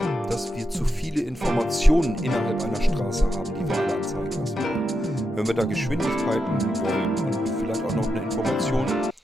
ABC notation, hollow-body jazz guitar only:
X:1
M:4/4
L:1/16
Q:1/4=105
K:Gdor
V:1 name="Hollow-body jazz guitar"
[G,B,DFA]8- [G,B,DFA]2 [G,B,DFG]6 | [G,B,DFA]8- [G,B,DFA]2 [G,B,DFG]6 | [G,CDEB]8- [G,CDEB]2 [G,CDEA]6 | [G,CDEB]8- [G,CDEB]2 z [G,CDEc]3 [G,B,DFA]2 |]